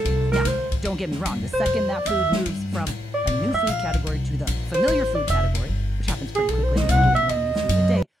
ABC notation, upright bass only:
X:1
M:4/4
L:1/8
Q:"Swing" 1/4=149
K:Flyd
V:1 name="Upright bass" clef=bass
C,,2 D,,2 E,,2 (3G,, E,, C,, | F,,2 E,, z G,,2 A,,2 | (3_B,, _A,, F,, _B,,,2 C,,2 B,,, z | A,,,2 F,,,2 G,,,2 A,,,2 |
B,,,2 (3C,, B,,, A,,, ^D,,2 ^F,,2 |]